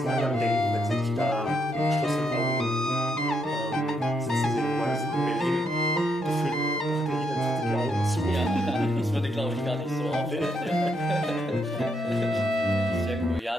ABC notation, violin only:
X:1
M:12/8
L:1/16
Q:3/8=72
K:Eb
V:1 name="Violin"
g e f4 e2 f a g2 f2 e2 c'2 e'4 c' a | b2 g b a2 b a g4 a2 b2 c'2 b2 a2 c'2 | b2 a4 g b a2 b2 a2 g2 z8 | [K:Cm] g2 e g f2 g2 e d c d =e/2 d/2 e8- e3 |]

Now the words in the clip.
die anderen denken, wenn sie dich da mit geschlossenen Augen ähm, sitzen sehen. Wobei wir sind in Berlin, gefühlt hat ja jeder Dritte die Augen zu. Ja, das würde, glaube ich, gar nicht so auffallen. Ja. Sehr cool. Ja,